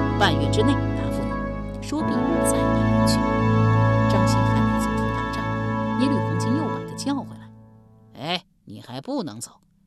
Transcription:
0.00 1.68 G#1 medium
0.00 1.68 G#2 soft
0.00 1.99 G#2 soft
0.00 2.04 G#2 soft
0.00 1.30 G#3 soft
0.00 1.51 B3 soft
0.00 1.96 B3 soft
0.00 0.61 C#4 soft
0.00 1.50 C#4 soft
0.00 1.96 C#4 soft
0.00 1.26 E4 medium
0.00 1.96 G#4 soft
0.00 3.87 B4 soft
0.00 0.11 C#5 soft
0.00 1.67 C#5 soft
0.00 1.27 E5 soft
0.00 0.11 B5 soft
0.59 2.20 C#4 soft
0.59 0.77 C#5 soft
0.59 0.75 B5 soft
1.30 2.06 G#3 soft
1.30 1.46 C#5 soft
1.30 1.45 B5 soft
1.98 6.75 A1 medium
1.98 6.82 A2 soft
1.98 6.83 A2 soft
1.98 6.76 A2 medium
1.98 6.75 B3 medium
1.98 6.76 C#4 soft
1.98 6.76 A4 medium
1.98 6.75 C#5 medium
1.98 6.76 C#5 medium
1.98 6.75 A5 soft
1.98 6.74 B5 soft
2.07 6.89 A3 soft
2.07 6.90 A3 soft
2.14 6.97 B3 soft
2.21 7.04 C#4 soft
2.28 7.10 E4 soft
2.28 7.11 E4 soft
2.35 7.18 C#5 soft

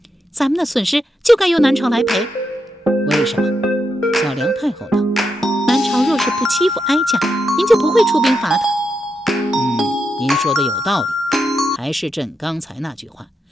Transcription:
1.58 2.16 G#3 medium
1.58 2.16 C4 medium
1.58 2.16 F4 medium
1.58 2.16 G#4 medium
1.58 1.69 C5 loud
1.98 2.18 A#4 medium
2.10 clap loud
2.35 2.46 C5 medium
2.86 3.15 G#3 medium
2.86 3.15 C4 medium
2.86 3.15 F4 medium
2.86 3.16 G#4 medium
2.86 3.07 C5 medium
3.12 3.23 A#4 medium
3.12 clap loud
3.37 3.53 G#3 medium
3.37 3.53 C4 medium
3.37 3.53 F4 medium
3.37 3.53 G#4 medium
3.37 3.49 C5 medium
3.63 4.21 G#3 medium
3.63 4.21 C4 medium
3.63 4.21 F4 medium
3.63 4.21 G#4 medium
3.63 3.74 C5 loud
4.03 4.23 A#4 medium
4.15 clap loud
4.40 4.51 C5 medium
4.92 5.21 G#3 medium
4.92 5.21 C4 medium
4.92 5.21 F4 medium
4.92 5.21 G#4 medium
5.18 clap loud
5.43 5.58 G#3 medium
5.43 5.58 C4 medium
5.43 5.58 F4 medium
5.43 5.58 G4 loud
5.43 5.69 A#5 medium
5.68 6.26 G#3 medium
5.68 6.26 C4 medium
5.68 6.26 F4 medium
5.68 6.27 G#4 medium
5.68 6.21 G#5 medium
5.68 crash medium
6.20 6.46 C6 medium
6.20 clap loud
6.45 7.18 F6 loud
7.22 7.51 G#3 medium
7.22 7.51 C4 medium
7.22 7.51 F4 medium
7.22 7.52 G#4 medium
7.22 7.49 C6 medium
7.22 clap loud
7.48 7.72 C#6 medium
7.74 8.32 G#3 medium
7.74 8.32 C4 medium
7.74 8.32 F4 medium
7.74 8.32 G#4 medium
7.74 8.00 C6 loud
7.99 8.47 A#5 medium
8.25 clap loud
8.51 8.57 G#5 medium
8.64 9.56 G#5 medium
9.28 9.57 G#3 medium
9.28 9.57 C4 medium
9.28 9.57 F4 medium
9.28 9.57 G#4 loud
9.28 clap loud
9.53 9.65 A#5 medium
9.79 10.37 C#4 medium
9.79 10.37 D#4 medium
9.79 10.37 F4 medium
9.79 10.37 G#4 medium
9.79 10.27 G#5 medium
10.30 10.57 C#6 medium
10.30 clap loud
10.56 11.29 F6 loud
11.33 11.62 C#4 medium
11.33 11.62 D#4 medium
11.33 11.62 F4 medium
11.33 11.62 G#4 medium
11.33 11.59 C6 medium
11.33 clap loud
11.58 11.76 C#6 medium

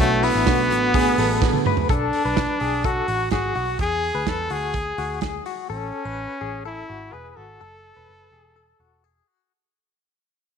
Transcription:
0.00 0.29 B1 loud
0.00 0.23 B2 medium
0.00 0.23 F#3 medium
0.00 0.22 A3 medium
0.00 0.25 A3 loud
0.00 0.41 B3 medium
0.00 0.41 D4 medium
0.00 0.21 D4 loud
0.00 0.23 F#4 loud
0.00 0.42 F#4 medium
0.00 0.41 A4 medium
0.00 1.87 B4 medium
0.00 1.87 F#5 medium
0.00 1.85 G#5 medium
0.00 1.87 D6 medium
0.22 0.46 F#3 medium
0.22 0.46 A3 medium
0.22 1.65 B3 loud
0.22 0.46 D4 medium
0.22 0.47 E4 medium
0.22 hi-hat pedal medium
0.22 open hi-hat medium
0.35 0.45 A1 loud
0.46 0.71 B1 loud
0.46 0.70 B2 medium
0.46 0.70 F#3 medium
0.46 0.69 A3 medium
0.46 0.89 B3 medium
0.46 0.89 D4 medium
0.46 0.69 D4 medium
0.46 0.89 F#4 medium
0.46 0.92 F#4 medium
0.46 0.89 A4 medium
0.46 kick loud
0.46 snare loud
0.46 hi-hat pedal medium
0.46 open hi-hat medium
0.70 1.11 A1 loud
0.70 0.94 F#3 soft
0.70 0.94 D4 medium
0.70 hi-hat pedal medium
0.70 open hi-hat medium
0.94 1.18 B2 medium
0.94 1.18 F#3 medium
0.94 1.18 A3 medium
0.94 1.36 B3 medium
0.94 1.36 D4 medium
0.94 1.17 D4 medium
0.94 1.36 F#4 medium
0.94 1.37 G#4 loud
0.94 1.18 G#4 medium
0.94 kick loud
0.94 hi-hat pedal medium
0.94 open hi-hat medium
1.18 1.58 A1 medium
1.18 1.40 F#3 soft
1.18 1.41 A3 medium
1.18 1.42 D4 medium
1.18 1.63 A4 medium
1.18 hi-hat pedal medium
1.18 open hi-hat medium
1.41 1.65 B2 medium
1.41 1.65 F#3 medium
1.41 1.65 A3 loud
1.41 1.84 B3 loud
1.41 1.84 D4 medium
1.41 1.64 D4 loud
1.41 1.84 F#4 medium
1.41 1.84 G#4 loud
1.41 kick loud
1.41 snare medium
1.53 high tom medium
1.65 1.90 F#3 medium
1.65 1.89 A3 medium
1.65 1.89 D4 medium
1.65 1.90 B4 medium
1.65 mid tom medium
1.77 floor tom medium
1.89 2.09 B1 medium
1.89 2.87 D4 medium
1.89 2.23 A4 loud
1.89 kick loud
1.89 closed hi-hat medium
2.13 open hi-hat medium
2.25 2.45 B1 medium
2.25 2.59 B4 medium
2.37 kick loud
2.37 snare loud
2.37 closed hi-hat medium
2.60 3.01 B1 medium
2.60 2.84 G#4 medium
2.60 open hi-hat medium
2.84 3.31 F#4 medium
2.84 3.08 A4 medium
2.84 kick loud
2.84 closed hi-hat medium
3.08 3.28 A1 medium
3.08 3.32 F#4 medium
3.08 open hi-hat medium
3.31 3.52 G#1 medium
3.31 3.76 F#4 medium
3.31 3.55 G#4 medium
3.31 kick loud
3.31 snare loud
3.31 closed hi-hat medium
3.55 3.76 B1 medium
3.55 3.79 F#4 medium
3.55 open hi-hat medium
3.79 4.10 E2 medium
3.79 4.13 G#4 medium
3.79 4.30 G#4 loud
3.79 kick loud
3.79 closed hi-hat medium
4.03 open hi-hat medium
4.15 4.25 D2 medium
4.15 4.48 B4 medium
4.27 4.47 E2 medium
4.27 4.54 A4 medium
4.27 kick medium
4.27 snare loud
4.27 closed hi-hat medium
4.50 4.91 D2 medium
4.50 4.74 F#4 medium
4.50 5.23 G#4 medium
4.50 open hi-hat medium
4.74 4.98 G#4 medium
4.74 kick loud
4.74 closed hi-hat medium
4.98 5.39 D2 medium
4.98 5.22 F#4 medium
4.98 open hi-hat medium
5.21 5.46 G#4 medium
5.21 kick medium
5.21 snare loud
5.21 closed hi-hat medium
5.46 5.69 F#4 medium
5.46 open hi-hat medium
5.70 5.90 A1 medium
5.70 6.61 C#4 medium
5.70 6.05 A4 medium
6.05 6.26 A1 medium
6.05 6.39 B4 medium
6.41 6.82 A1 medium
6.41 6.65 G#4 medium
6.65 7.14 E4 medium
6.65 6.89 A4 medium
6.89 7.10 G#1 medium
6.89 7.13 F#4 medium
7.13 7.33 E1 medium
7.13 7.37 G#4 medium
7.13 7.30 B4 medium
7.30 7.38 B4 medium
7.36 7.57 G#1 medium
7.36 7.60 F#4 medium
7.36 9.03 A4 medium
7.61 7.91 F#1 medium
7.61 7.94 A4 medium
7.97 8.07 E1 medium
7.97 8.30 B4 medium
8.09 8.29 F#1 medium
8.32 8.72 E1 medium
8.32 8.56 G#4 medium
8.56 8.80 A4 medium
8.79 9.20 E1 medium
8.79 9.04 F#4 medium
9.04 9.28 G#4 medium
9.28 9.51 F#4 medium

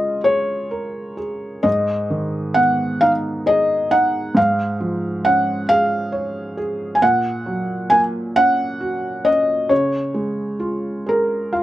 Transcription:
0.00 1.59 C#3 medium
0.00 1.13 G#3 soft
0.00 1.60 F4 soft
0.00 0.21 D#5 medium
0.24 1.16 G#4 medium
0.24 1.68 C#5 medium
0.71 1.61 A#4 soft
1.17 1.62 G#4 soft
1.63 4.33 G#2 medium
1.63 2.58 D#5 medium
2.10 3.88 D#3 soft
2.54 4.33 B3 soft
2.54 3.02 F#5 medium
3.01 3.90 D#4 medium
3.01 3.11 F5 medium
3.46 4.34 G#4 medium
3.46 3.93 D#5 medium
3.91 4.35 D#4 soft
3.91 4.38 F#5 medium
4.35 6.97 G#2 medium
4.35 5.28 F5 medium
4.80 6.53 F3 soft
5.25 6.98 C#4 soft
5.25 5.66 F#5 medium
5.69 6.56 G#4 medium
5.69 6.99 F5 medium
6.12 6.99 C#5 medium
6.57 7.01 G#4 medium
6.95 7.02 G#5 medium
7.02 9.66 A#2 medium
7.02 7.94 F#5 medium
7.46 9.21 F#3 soft
7.90 9.66 A#3 medium
7.90 8.00 G#5 medium
8.36 9.23 C#4 medium
8.36 9.28 F#5 loud
8.80 9.67 F#4 medium
9.25 9.69 C#4 medium
9.25 9.71 D#5 medium
9.69 11.63 C#3 medium
9.69 11.63 C#5 medium
10.14 11.63 G#3 medium
10.60 11.51 F4 soft
11.06 11.63 G#4 medium
11.06 11.63 A#4 medium
11.53 11.63 F4 soft
11.53 11.63 F5 medium

